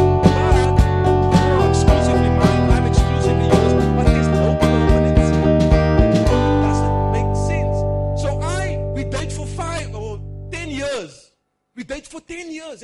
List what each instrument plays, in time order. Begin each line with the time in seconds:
Already playing: picked electric bass F#1, steel-string acoustic guitar F#4
0.00 steel-string acoustic guitar A3 D4
0.23 picked electric bass F#1, steel-string acoustic guitar F#3 A3 D4 F#4, snare, closed hi-hat
0.51 picked electric bass F#1, steel-string acoustic guitar A3 D4 F#4, kick, closed hi-hat
0.76 picked electric bass F#1, steel-string acoustic guitar F#3 A3 D4 F#4, kick, closed hi-hat
1.04 picked electric bass F#1, steel-string acoustic guitar A3 D4 F#4, closed hi-hat
1.21 snare
1.32 picked electric bass F#1, steel-string acoustic guitar F#3 A3 D4 F#4, snare, closed hi-hat
1.59 picked electric bass E1, steel-string acoustic guitar E3 G3 B3 G4, closed hi-hat
1.88 picked electric bass E1, steel-string acoustic guitar E2 B2 E3 G3 B3 G4, kick, closed hi-hat
2.13 picked electric bass E1, steel-string acoustic guitar E3 G3 B3 G4, closed hi-hat
2.40 picked electric bass E1, steel-string acoustic guitar E2 B2 E3 G3 B3 G4, snare, closed hi-hat
2.68 picked electric bass E1, steel-string acoustic guitar E3 G3 B3 G4, kick, closed hi-hat
2.96 picked electric bass E1, steel-string acoustic guitar E3 G3 B3 G4, kick, closed hi-hat
3.24 picked electric bass E1, steel-string acoustic guitar E3 G3 B3 G4, closed hi-hat
3.50 picked electric bass E1, steel-string acoustic guitar E2 B2 E3 G3 B3 G4, snare, closed hi-hat
3.78 picked electric bass D2, steel-string acoustic guitar E3 G3 B3 G4, snare, closed hi-hat
4.05 picked electric bass D#2, steel-string acoustic guitar D#3 A#3 D#4 G4, kick, closed hi-hat
4.32 steel-string acoustic guitar A#3 D#4 G4, closed hi-hat
4.60 picked electric bass D#2, steel-string acoustic guitar D#3 A#3 D#4 G4, cross-stick, closed hi-hat
4.87 picked electric bass D#2, steel-string acoustic guitar A#3 D#4 G4, kick, closed hi-hat
5.15 picked electric bass D#2, steel-string acoustic guitar D#3 A#3 D#4 G4, kick
5.32 snare
5.42 picked electric bass D#2, steel-string acoustic guitar A#3 D#4 G4
5.59 snare
5.71 picked electric bass D#2, steel-string acoustic guitar D#3 A#3 D#4 G4, kick
5.97 picked electric bass A2, steel-string acoustic guitar A#3 D#4 G4, kick
6.14 snare
6.22 steel-string acoustic guitar G2 D3
6.26 picked electric bass G1, steel-string acoustic guitar G3, kick, ride
6.30 steel-string acoustic guitar B3 D4 G4